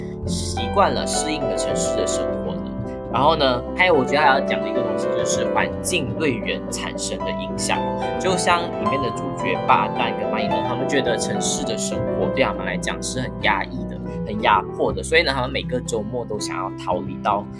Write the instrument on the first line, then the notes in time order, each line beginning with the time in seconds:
grand piano
Already playing: D1 D2 F#3 A3 D4 F#4 A4 D5
0.25 F#3 A3 D4
0.57 G1 B4 G5
0.88 G3 B3 D4
1.01 G4 E5
1.13 G3 B3 D4 A4 F#5
1.41 G3 B3 D4 G4 E5
1.56 E4 C5
1.69 G3 B3 D4 G4 D5
1.85 G4 E5
1.98 G3 B3 D4 F#4 D5
2.12 E4 C5
2.28 C2
2.57 G3 C4 E4
2.84 G3 C4 E4
3.10 G3 C4 E4
3.38 G3 C4 E4
3.67 G3 C4 E4
3.94 C2 A4 F#5
4.08 F#4 D5
4.22 A3 D4 G4 E5
4.34 F#4 D5
4.48 A3 D4 G4 E5
4.75 A3 D4 F#4 D5
4.88 D4 B4
5.03 A3 D4 F#4 C5
5.19 F#4 D5
5.31 A3 D4 E4 C5
5.45 D4 B4
5.61 B1
5.87 G3 B3 D4
6.16 G3 B3 D4
6.41 G3 B3 D4
6.67 G3 B3 D4
6.94 G3 B3 D4
7.20 G1 E5 B5
7.49 G3 B3 E4
7.75 G3 B3 E4 C5 A5
8.02 G3 B3 E4 B4 G5
8.29 G3 B3 E4 A4 F#5
8.60 G3 B3 E4
8.73 G4 E5
8.81 A1
8.86 F5 C6
9.15 F3 A3 C4
9.39 F3 A3 C4 D5 B5
9.55 B4 G5
9.68 F3 A3 C4 C5 A5
9.96 F3 A3 C4 B4 G5
10.23 F3 A3 C4 G4 E5
10.38 A4 F5
10.51 A1 D#5 A5
10.65 B4 G5
10.79 D#3 F#3 B3 G4 E5
10.92 A4 F#5
11.06 D#3 F#3 B3 B4 G5
11.35 D#3 F#3 B3 A4 F#5
11.64 G1 G4 E5
11.91 E3 G3 B3 E4 C5
12.07 F#4 D5
12.22 B1 E4 C5
12.56 E3 G3 B3
12.84 E3 G3 B3 E4 B4
13.16 E3 G3 B3
13.45 B1
13.76 D#3 F#3 B3
14.06 E2 B4
14.38 E3 G3 B3 A4
14.56 F#4
14.69 G4